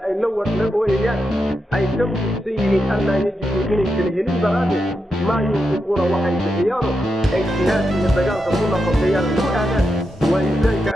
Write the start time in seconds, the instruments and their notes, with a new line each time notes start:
0.45 picked electric bass A1, overdriven electric guitar A2 E3 A3
0.67 muted picked electric bass stroke, muted overdriven electric guitar stroke
0.87 picked electric bass C2, overdriven electric guitar C3 G3 C4
1.30 picked electric bass D2, overdriven electric guitar D3 A3 D4
1.51 muted picked electric bass stroke, muted overdriven electric guitar stroke
1.72 picked electric bass C2, overdriven electric guitar C3 G3 C4
1.93 picked electric bass A1, overdriven electric guitar A2 E3
2.14 picked electric bass A1, overdriven electric guitar A2 E3 A3
2.36 muted picked electric bass stroke, muted overdriven electric guitar stroke
2.58 picked electric bass C2, overdriven electric guitar C3 G3 C4
2.99 picked electric bass D2, overdriven electric guitar D3 A3 D4
3.21 muted picked electric bass stroke, muted overdriven electric guitar stroke
3.43 picked electric bass C2, overdriven electric guitar C3 G3 C4
3.64 picked electric bass A1, overdriven electric guitar A2 E3
3.85 picked electric bass D2, overdriven electric guitar D3 A3 D4
4.06 muted picked electric bass stroke, muted overdriven electric guitar stroke
4.27 picked electric bass F2, overdriven electric guitar F3 C4 F4
4.69 picked electric bass G2, overdriven electric guitar G3 D4 G4
4.90 muted picked electric bass stroke, muted overdriven electric guitar stroke
5.11 picked electric bass F2, overdriven electric guitar F3 C4 F4
5.32 picked electric bass D2, overdriven electric guitar D3 A3
5.53 picked electric bass D2, overdriven electric guitar D3 A3 D4
5.75 muted picked electric bass stroke, muted overdriven electric guitar stroke
5.96 picked electric bass F2, overdriven electric guitar F3 C4 F4
6.39 picked electric bass G2, overdriven electric guitar G3 D4 G4
6.60 muted overdriven electric guitar stroke, muted picked electric bass stroke
6.82 picked electric bass C2, overdriven electric guitar C3 G3 C4
7.02 picked electric bass A2, overdriven electric guitar A3 E4 A4
7.24 picked electric bass A1, overdriven electric guitar A2 E3 A3, kick, crash
7.45 lead electric guitar C5, open hi-hat
7.65 picked electric bass G1, overdriven electric guitar G2 D3 G3, lead electric guitar D5, snare, open hi-hat
7.87 lead electric guitar E5, open hi-hat
7.99 snare
8.09 picked electric bass C2, overdriven electric guitar C3 G3 C4, kick, open hi-hat
8.30 open hi-hat
8.50 picked electric bass A1, overdriven electric guitar A2 E3 A3, snare, open hi-hat
8.73 lead electric guitar C5, open hi-hat
8.93 picked electric bass D2, overdriven electric guitar D3 A3 D4, lead electric guitar A4, kick, open hi-hat
9.15 lead electric guitar E4, open hi-hat
9.36 picked electric bass C2, overdriven electric guitar C3 G3 C4, lead electric guitar G4, snare, open hi-hat
9.58 snare, open hi-hat
9.79 picked electric bass F2, overdriven electric guitar F3 C4 F4, kick, open hi-hat
10.00 open hi-hat
10.21 picked electric bass D2, overdriven electric guitar D3 A3 D4, snare, open hi-hat
10.43 open hi-hat
10.63 picked electric bass A1, overdriven electric guitar A2 E3 A3, kick, open hi-hat
10.84 lead electric guitar C5, open hi-hat